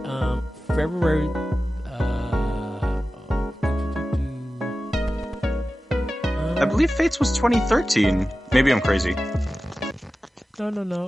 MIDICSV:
0, 0, Header, 1, 4, 480
1, 0, Start_track
1, 0, Key_signature, 5, "minor"
1, 0, Tempo, 652174
1, 1710, Time_signature, 4, 2, 24, 8
1, 7293, End_track
2, 0, Start_track
2, 0, Title_t, "Synth pluck"
2, 0, Program_c, 0, 84
2, 3631, Note_on_c, 0, 75, 105
2, 3733, Note_off_c, 0, 75, 0
2, 4000, Note_on_c, 0, 73, 74
2, 4090, Note_off_c, 0, 73, 0
2, 4352, Note_on_c, 0, 71, 73
2, 4453, Note_off_c, 0, 71, 0
2, 4480, Note_on_c, 0, 73, 85
2, 4569, Note_off_c, 0, 73, 0
2, 4592, Note_on_c, 0, 75, 94
2, 4693, Note_off_c, 0, 75, 0
2, 4832, Note_on_c, 0, 75, 77
2, 4933, Note_off_c, 0, 75, 0
2, 5068, Note_on_c, 0, 73, 74
2, 5414, Note_off_c, 0, 73, 0
2, 5545, Note_on_c, 0, 78, 105
2, 5649, Note_off_c, 0, 78, 0
2, 5917, Note_on_c, 0, 75, 71
2, 6008, Note_off_c, 0, 75, 0
2, 6270, Note_on_c, 0, 73, 82
2, 6372, Note_off_c, 0, 73, 0
2, 6399, Note_on_c, 0, 75, 81
2, 6489, Note_off_c, 0, 75, 0
2, 6511, Note_on_c, 0, 76, 92
2, 6613, Note_off_c, 0, 76, 0
2, 6751, Note_on_c, 0, 76, 75
2, 6853, Note_off_c, 0, 76, 0
2, 7228, Note_on_c, 0, 73, 85
2, 7293, Note_off_c, 0, 73, 0
2, 7293, End_track
3, 0, Start_track
3, 0, Title_t, "Synth stab"
3, 0, Program_c, 1, 62
3, 0, Note_on_c, 1, 56, 93
3, 0, Note_on_c, 1, 59, 84
3, 0, Note_on_c, 1, 63, 84
3, 0, Note_on_c, 1, 70, 104
3, 126, Note_off_c, 1, 56, 0
3, 126, Note_off_c, 1, 59, 0
3, 127, Note_off_c, 1, 63, 0
3, 128, Note_off_c, 1, 70, 0
3, 155, Note_on_c, 1, 56, 79
3, 157, Note_on_c, 1, 59, 71
3, 158, Note_on_c, 1, 63, 69
3, 160, Note_on_c, 1, 70, 89
3, 287, Note_off_c, 1, 56, 0
3, 288, Note_off_c, 1, 59, 0
3, 288, Note_off_c, 1, 63, 0
3, 289, Note_off_c, 1, 70, 0
3, 511, Note_on_c, 1, 56, 77
3, 512, Note_on_c, 1, 59, 73
3, 513, Note_on_c, 1, 63, 72
3, 514, Note_on_c, 1, 70, 87
3, 653, Note_off_c, 1, 56, 0
3, 654, Note_off_c, 1, 59, 0
3, 655, Note_off_c, 1, 63, 0
3, 655, Note_off_c, 1, 70, 0
3, 748, Note_on_c, 1, 54, 94
3, 750, Note_on_c, 1, 61, 86
3, 751, Note_on_c, 1, 63, 84
3, 752, Note_on_c, 1, 71, 104
3, 971, Note_off_c, 1, 54, 0
3, 972, Note_off_c, 1, 61, 0
3, 972, Note_off_c, 1, 63, 0
3, 973, Note_off_c, 1, 71, 0
3, 990, Note_on_c, 1, 54, 77
3, 992, Note_on_c, 1, 61, 69
3, 994, Note_on_c, 1, 63, 69
3, 995, Note_on_c, 1, 71, 88
3, 1133, Note_off_c, 1, 54, 0
3, 1134, Note_off_c, 1, 61, 0
3, 1135, Note_off_c, 1, 63, 0
3, 1135, Note_off_c, 1, 71, 0
3, 1469, Note_on_c, 1, 54, 74
3, 1470, Note_on_c, 1, 61, 69
3, 1472, Note_on_c, 1, 63, 70
3, 1474, Note_on_c, 1, 71, 86
3, 1691, Note_off_c, 1, 54, 0
3, 1692, Note_off_c, 1, 61, 0
3, 1693, Note_off_c, 1, 63, 0
3, 1694, Note_off_c, 1, 71, 0
3, 1709, Note_on_c, 1, 56, 92
3, 1710, Note_on_c, 1, 61, 86
3, 1712, Note_on_c, 1, 66, 83
3, 1714, Note_on_c, 1, 70, 102
3, 2046, Note_off_c, 1, 56, 0
3, 2047, Note_off_c, 1, 61, 0
3, 2047, Note_off_c, 1, 66, 0
3, 2048, Note_off_c, 1, 70, 0
3, 2078, Note_on_c, 1, 56, 77
3, 2080, Note_on_c, 1, 61, 70
3, 2081, Note_on_c, 1, 66, 74
3, 2082, Note_on_c, 1, 70, 83
3, 2208, Note_off_c, 1, 56, 0
3, 2209, Note_off_c, 1, 61, 0
3, 2210, Note_off_c, 1, 66, 0
3, 2210, Note_off_c, 1, 70, 0
3, 2431, Note_on_c, 1, 56, 82
3, 2433, Note_on_c, 1, 61, 73
3, 2434, Note_on_c, 1, 66, 74
3, 2435, Note_on_c, 1, 70, 86
3, 2574, Note_off_c, 1, 56, 0
3, 2575, Note_off_c, 1, 61, 0
3, 2575, Note_off_c, 1, 66, 0
3, 2576, Note_off_c, 1, 70, 0
3, 2671, Note_on_c, 1, 56, 97
3, 2673, Note_on_c, 1, 61, 91
3, 2675, Note_on_c, 1, 64, 88
3, 2675, Note_on_c, 1, 73, 100
3, 2892, Note_off_c, 1, 56, 0
3, 2893, Note_off_c, 1, 61, 0
3, 2894, Note_off_c, 1, 64, 0
3, 2894, Note_off_c, 1, 73, 0
3, 2910, Note_on_c, 1, 56, 78
3, 2912, Note_on_c, 1, 61, 73
3, 2913, Note_on_c, 1, 64, 73
3, 2914, Note_on_c, 1, 73, 82
3, 3053, Note_off_c, 1, 56, 0
3, 3054, Note_off_c, 1, 61, 0
3, 3055, Note_off_c, 1, 64, 0
3, 3055, Note_off_c, 1, 73, 0
3, 3390, Note_on_c, 1, 56, 76
3, 3392, Note_on_c, 1, 61, 69
3, 3393, Note_on_c, 1, 64, 70
3, 3395, Note_on_c, 1, 73, 83
3, 3612, Note_off_c, 1, 56, 0
3, 3613, Note_off_c, 1, 61, 0
3, 3613, Note_off_c, 1, 64, 0
3, 3614, Note_off_c, 1, 73, 0
3, 3630, Note_on_c, 1, 56, 91
3, 3632, Note_on_c, 1, 59, 81
3, 3633, Note_on_c, 1, 63, 89
3, 3636, Note_on_c, 1, 70, 104
3, 3966, Note_off_c, 1, 56, 0
3, 3968, Note_off_c, 1, 59, 0
3, 3968, Note_off_c, 1, 63, 0
3, 3969, Note_off_c, 1, 70, 0
3, 3998, Note_on_c, 1, 56, 80
3, 3998, Note_on_c, 1, 59, 73
3, 4000, Note_on_c, 1, 63, 72
3, 4002, Note_on_c, 1, 70, 84
3, 4128, Note_off_c, 1, 56, 0
3, 4128, Note_off_c, 1, 59, 0
3, 4129, Note_off_c, 1, 63, 0
3, 4130, Note_off_c, 1, 70, 0
3, 4347, Note_on_c, 1, 56, 82
3, 4349, Note_on_c, 1, 59, 71
3, 4350, Note_on_c, 1, 63, 73
3, 4351, Note_on_c, 1, 70, 86
3, 4492, Note_off_c, 1, 56, 0
3, 4492, Note_off_c, 1, 59, 0
3, 4493, Note_off_c, 1, 63, 0
3, 4494, Note_off_c, 1, 70, 0
3, 4588, Note_on_c, 1, 54, 99
3, 4589, Note_on_c, 1, 61, 89
3, 4591, Note_on_c, 1, 63, 91
3, 4592, Note_on_c, 1, 71, 107
3, 4811, Note_off_c, 1, 54, 0
3, 4811, Note_off_c, 1, 61, 0
3, 4812, Note_off_c, 1, 63, 0
3, 4813, Note_off_c, 1, 71, 0
3, 4827, Note_on_c, 1, 54, 76
3, 4828, Note_on_c, 1, 61, 74
3, 4828, Note_on_c, 1, 63, 73
3, 4831, Note_on_c, 1, 71, 84
3, 4971, Note_off_c, 1, 54, 0
3, 4972, Note_off_c, 1, 61, 0
3, 4972, Note_off_c, 1, 63, 0
3, 4973, Note_off_c, 1, 71, 0
3, 5308, Note_on_c, 1, 54, 77
3, 5309, Note_on_c, 1, 61, 67
3, 5311, Note_on_c, 1, 63, 73
3, 5312, Note_on_c, 1, 71, 86
3, 5531, Note_off_c, 1, 54, 0
3, 5531, Note_off_c, 1, 61, 0
3, 5532, Note_off_c, 1, 63, 0
3, 5533, Note_off_c, 1, 71, 0
3, 5546, Note_on_c, 1, 56, 93
3, 5548, Note_on_c, 1, 61, 89
3, 5550, Note_on_c, 1, 66, 86
3, 5551, Note_on_c, 1, 70, 101
3, 5884, Note_off_c, 1, 56, 0
3, 5886, Note_off_c, 1, 61, 0
3, 5886, Note_off_c, 1, 66, 0
3, 5887, Note_off_c, 1, 70, 0
3, 5914, Note_on_c, 1, 56, 79
3, 5916, Note_on_c, 1, 61, 72
3, 5918, Note_on_c, 1, 66, 68
3, 5920, Note_on_c, 1, 70, 88
3, 6046, Note_off_c, 1, 56, 0
3, 6047, Note_off_c, 1, 61, 0
3, 6048, Note_off_c, 1, 66, 0
3, 6049, Note_off_c, 1, 70, 0
3, 6265, Note_on_c, 1, 56, 80
3, 6267, Note_on_c, 1, 61, 69
3, 6269, Note_on_c, 1, 66, 75
3, 6269, Note_on_c, 1, 70, 88
3, 6411, Note_off_c, 1, 56, 0
3, 6411, Note_off_c, 1, 61, 0
3, 6413, Note_off_c, 1, 66, 0
3, 6413, Note_off_c, 1, 70, 0
3, 6508, Note_on_c, 1, 56, 94
3, 6509, Note_on_c, 1, 61, 85
3, 6511, Note_on_c, 1, 64, 87
3, 6513, Note_on_c, 1, 73, 105
3, 6731, Note_off_c, 1, 56, 0
3, 6731, Note_off_c, 1, 61, 0
3, 6732, Note_off_c, 1, 64, 0
3, 6733, Note_off_c, 1, 73, 0
3, 6747, Note_on_c, 1, 56, 77
3, 6749, Note_on_c, 1, 61, 75
3, 6750, Note_on_c, 1, 64, 72
3, 6753, Note_on_c, 1, 73, 89
3, 6891, Note_off_c, 1, 56, 0
3, 6892, Note_off_c, 1, 61, 0
3, 6893, Note_off_c, 1, 64, 0
3, 6894, Note_off_c, 1, 73, 0
3, 7227, Note_on_c, 1, 56, 76
3, 7229, Note_on_c, 1, 61, 67
3, 7230, Note_on_c, 1, 64, 72
3, 7232, Note_on_c, 1, 73, 83
3, 7293, Note_off_c, 1, 56, 0
3, 7293, Note_off_c, 1, 61, 0
3, 7293, Note_off_c, 1, 64, 0
3, 7293, Note_off_c, 1, 73, 0
3, 7293, End_track
4, 0, Start_track
4, 0, Title_t, "808-style bass"
4, 0, Program_c, 2, 38
4, 156, Note_on_c, 2, 34, 87
4, 341, Note_off_c, 2, 34, 0
4, 510, Note_on_c, 2, 35, 92
4, 608, Note_off_c, 2, 35, 0
4, 751, Note_on_c, 2, 35, 106
4, 1032, Note_off_c, 2, 35, 0
4, 1118, Note_on_c, 2, 34, 87
4, 1388, Note_off_c, 2, 34, 0
4, 1472, Note_on_c, 2, 35, 85
4, 1655, Note_off_c, 2, 35, 0
4, 1714, Note_on_c, 2, 30, 100
4, 1896, Note_off_c, 2, 30, 0
4, 2078, Note_on_c, 2, 32, 93
4, 2262, Note_off_c, 2, 32, 0
4, 2432, Note_on_c, 2, 30, 94
4, 2528, Note_off_c, 2, 30, 0
4, 2671, Note_on_c, 2, 37, 102
4, 2952, Note_off_c, 2, 37, 0
4, 3038, Note_on_c, 2, 37, 91
4, 3124, Note_off_c, 2, 37, 0
4, 3631, Note_on_c, 2, 32, 106
4, 3814, Note_off_c, 2, 32, 0
4, 3998, Note_on_c, 2, 34, 86
4, 4181, Note_off_c, 2, 34, 0
4, 4352, Note_on_c, 2, 35, 94
4, 4448, Note_off_c, 2, 35, 0
4, 4592, Note_on_c, 2, 35, 102
4, 4873, Note_off_c, 2, 35, 0
4, 4958, Note_on_c, 2, 34, 87
4, 5228, Note_off_c, 2, 34, 0
4, 5311, Note_on_c, 2, 35, 83
4, 5495, Note_off_c, 2, 35, 0
4, 5550, Note_on_c, 2, 30, 102
4, 5734, Note_off_c, 2, 30, 0
4, 5916, Note_on_c, 2, 32, 89
4, 6101, Note_off_c, 2, 32, 0
4, 6271, Note_on_c, 2, 30, 94
4, 6368, Note_off_c, 2, 30, 0
4, 6511, Note_on_c, 2, 37, 103
4, 6792, Note_off_c, 2, 37, 0
4, 6877, Note_on_c, 2, 37, 93
4, 6964, Note_off_c, 2, 37, 0
4, 7293, End_track
0, 0, End_of_file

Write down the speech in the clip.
Um, February. Uh, oh, do, do, do, um, I believe Fates was 2013. Maybe I'm crazy. No, no, no.